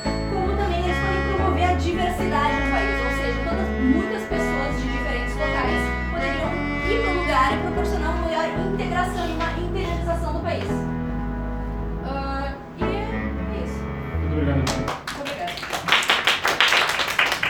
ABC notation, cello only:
X:1
M:4/4
L:1/8
Q:1/4=113
K:Emix
V:1 name="Cello"
z3 C3 z A, | A, C4 A,3 | B,2 B,2 C B,2 C | D6 z2 |
z8 | z8 | z A,, F,, E,,3 E,,2 |]